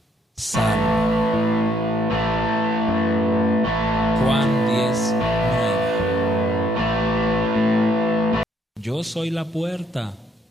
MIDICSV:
0, 0, Header, 1, 3, 480
1, 0, Start_track
1, 0, Tempo, 779221
1, 341, Time_signature, 4, 2, 24, 8
1, 5194, End_track
2, 0, Start_track
2, 0, Title_t, "Overdriven electric guitar"
2, 0, Program_c, 0, 29
2, 336, Note_on_c, 0, 45, 76
2, 352, Note_on_c, 0, 52, 72
2, 360, Note_on_c, 0, 57, 75
2, 1290, Note_off_c, 0, 45, 0
2, 1292, Note_on_c, 0, 45, 55
2, 1300, Note_off_c, 0, 52, 0
2, 1303, Note_on_c, 0, 52, 65
2, 1311, Note_off_c, 0, 57, 0
2, 1314, Note_on_c, 0, 57, 64
2, 2241, Note_off_c, 0, 45, 0
2, 2244, Note_on_c, 0, 45, 70
2, 2256, Note_off_c, 0, 52, 0
2, 2258, Note_on_c, 0, 52, 74
2, 2264, Note_off_c, 0, 57, 0
2, 2267, Note_on_c, 0, 57, 72
2, 3204, Note_off_c, 0, 45, 0
2, 3206, Note_on_c, 0, 45, 64
2, 3217, Note_off_c, 0, 52, 0
2, 3220, Note_on_c, 0, 52, 63
2, 3227, Note_off_c, 0, 57, 0
2, 3230, Note_on_c, 0, 57, 66
2, 4163, Note_off_c, 0, 45, 0
2, 4166, Note_on_c, 0, 45, 73
2, 4179, Note_off_c, 0, 52, 0
2, 4181, Note_on_c, 0, 52, 78
2, 4186, Note_off_c, 0, 57, 0
2, 4188, Note_on_c, 0, 57, 88
2, 5118, Note_off_c, 0, 45, 0
2, 5129, Note_off_c, 0, 57, 0
2, 5130, Note_on_c, 0, 45, 65
2, 5139, Note_off_c, 0, 52, 0
2, 5142, Note_on_c, 0, 52, 66
2, 5151, Note_on_c, 0, 57, 76
2, 5194, Note_off_c, 0, 45, 0
2, 5194, Note_off_c, 0, 52, 0
2, 5194, Note_off_c, 0, 57, 0
2, 5194, End_track
3, 0, Start_track
3, 0, Title_t, "Picked electric bass"
3, 0, Program_c, 1, 34
3, 343, Note_on_c, 1, 33, 77
3, 738, Note_off_c, 1, 33, 0
3, 822, Note_on_c, 1, 45, 74
3, 1019, Note_off_c, 1, 45, 0
3, 1301, Note_on_c, 1, 33, 75
3, 1498, Note_off_c, 1, 33, 0
3, 1774, Note_on_c, 1, 42, 84
3, 2172, Note_off_c, 1, 42, 0
3, 2253, Note_on_c, 1, 33, 73
3, 2652, Note_off_c, 1, 33, 0
3, 2738, Note_on_c, 1, 45, 76
3, 2936, Note_off_c, 1, 45, 0
3, 3213, Note_on_c, 1, 33, 78
3, 3414, Note_off_c, 1, 33, 0
3, 3693, Note_on_c, 1, 42, 87
3, 4092, Note_off_c, 1, 42, 0
3, 4176, Note_on_c, 1, 33, 80
3, 4574, Note_off_c, 1, 33, 0
3, 4654, Note_on_c, 1, 45, 77
3, 4855, Note_off_c, 1, 45, 0
3, 5134, Note_on_c, 1, 33, 81
3, 5194, Note_off_c, 1, 33, 0
3, 5194, End_track
0, 0, End_of_file